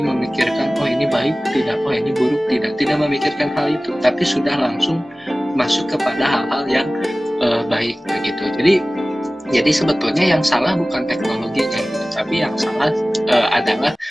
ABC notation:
X:1
M:4/4
L:1/16
Q:"Swing 16ths" 1/4=86
K:Aphr
V:1 name="Nylon-string guitar"
z2 E2 E2 G2 A4 A4 | G2 G2 F4 z8 | z2 G6 A6 G2- | G12 z4 |
A2 c d c4 A4 G2 A B |]
V:2 name="Synth keys"
[G,A,CEG]3 [G,A,CEG]2 z [G,A,CEA]2 [G,A,CEG]3 [G,A,CEG] z2 [G,A,CEG] z | [G,CDFA]3 [G,CDFA]2 z [G,CDFc]2 [G,CDFG]3 [G,CDFA] z2 [G,CDFA] z | [G,B,DFA]3 [G,B,DFA]2 z [G,B,DFB]2 [G,B,DFG]3 [G,B,DFA] z2 [G,B,DFA] z | [G,CDEA]3 [G,CDEA]2 z [G,CDEc]2 [G,CDEG]2 [G,CDEc]3 [G,CDEc]3 |
[G,A,CEG]3 [G,A,CEG]2 z [G,A,CEA]2 [G,A,CEG]3 [G,A,CEG] z2 [G,A,CEG] z |]
V:3 name="Sub bass" clef=bass
A,,,6- A,,, z A,,,6 z F,,,- | F,,,3 F,,,12- F,,, | G,,,6- G,,, z G,,,6 z D,,- | D,,3 D,,8- D,,3 C,, A,,, |
A,,,6- A,,, z A,,,6 z F,,, |]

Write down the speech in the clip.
memikirkan oh ini baik tidak oh ini buruk tidak tidak memikirkan hal itu tapi sudah langsung masuk kepada hal-hal yang uh, baik begitu jadi jadi sebetulnya yang salah bukan teknologinya gitu tapi yang salah uh, adalah